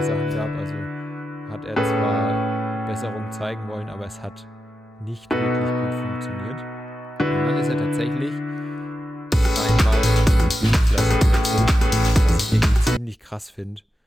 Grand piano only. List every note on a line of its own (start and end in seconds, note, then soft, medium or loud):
0.00 1.74 D3 medium
0.00 1.74 D4 medium
0.00 1.74 E4 medium
0.00 1.74 F#4 medium
0.00 1.74 B4 medium
1.76 5.28 A2 medium
1.76 5.28 C#4 medium
1.76 5.28 G#4 medium
1.76 5.28 A4 medium
1.76 5.28 B4 medium
5.31 7.17 B2 medium
5.31 7.17 D#4 medium
5.31 7.17 F#4 medium
5.31 7.17 A4 medium
5.31 7.17 B4 medium
7.20 9.30 D3 medium
7.20 9.30 D4 medium
7.20 9.30 E4 medium
7.20 9.30 F#4 medium
7.20 9.30 B4 medium
9.32 9.87 A2 loud
9.32 9.87 C#4 medium
9.32 9.87 G#4 medium
9.32 9.87 A4 medium
9.32 9.87 B4 loud
9.92 10.17 A2 loud
9.92 10.17 C#4 medium
9.92 10.17 G#4 medium
9.92 10.17 A4 medium
9.92 10.17 B4 loud
10.27 10.43 A2 medium
10.27 10.43 C#4 medium
10.27 10.43 G#4 medium
10.27 10.43 A4 medium
10.27 10.43 B4 medium
10.98 11.08 A2 medium
10.98 11.08 C#4 medium
10.98 11.08 G#4 medium
10.98 11.08 A4 medium
10.98 11.08 B4 loud
11.10 11.78 A2 medium
11.10 11.78 C#4 medium
11.10 11.78 G#4 medium
11.10 11.78 A4 medium
11.10 11.78 B4 loud
11.81 12.06 A2 loud
11.81 12.06 C#4 medium
11.81 12.06 G#4 medium
11.81 12.06 A4 medium
11.81 12.06 B4 loud
12.16 12.32 A2 medium
12.16 12.32 C#4 medium
12.16 12.32 G#4 medium
12.16 12.32 A4 medium
12.16 12.32 B4 medium
12.87 12.97 B2 medium
12.87 12.97 D#4 medium
12.87 12.97 F#4 medium
12.87 12.97 A4 medium
12.87 12.97 B4 loud